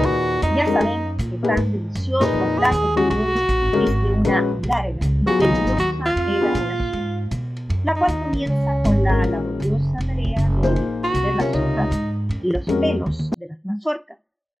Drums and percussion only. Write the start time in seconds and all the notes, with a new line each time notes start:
0.03 ride
0.42 hi-hat pedal, ride
0.67 ride
0.81 ride
1.19 hi-hat pedal, ride
1.44 ride
1.57 ride
1.95 hi-hat pedal, ride
2.21 snare, ride
2.72 hi-hat pedal, ride
2.97 ride
3.11 ride
3.35 snare
3.49 hi-hat pedal, ride
3.73 ride
3.86 ride
4.25 hi-hat pedal, ride
4.63 ride
5.02 hi-hat pedal, ride
5.40 ride
5.53 snare
5.66 snare
5.78 hi-hat pedal, ride
6.17 ride
6.55 snare, hi-hat pedal, ride
6.80 kick
6.93 ride
7.31 hi-hat pedal, ride
7.56 ride
7.70 ride
8.08 hi-hat pedal, ride
8.33 kick, ride
8.47 ride
8.85 snare, hi-hat pedal, ride
9.10 kick
9.24 ride
9.62 hi-hat pedal, ride
10.00 ride
10.25 kick
10.38 hi-hat pedal, ride
10.63 snare, ride
10.76 ride
11.14 hi-hat pedal, ride
11.39 snare, ride
11.53 ride
11.92 hi-hat pedal, ride
12.30 ride
12.55 kick
12.69 hi-hat pedal, ride
13.06 high tom
13.19 high tom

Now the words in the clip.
Ya sabemos que tan delicioso plato criollo es de una larga y tediosa elaboración, la cual comienza con la laboriosa tarea de desprender las hojas y los pelos de las mazorcas.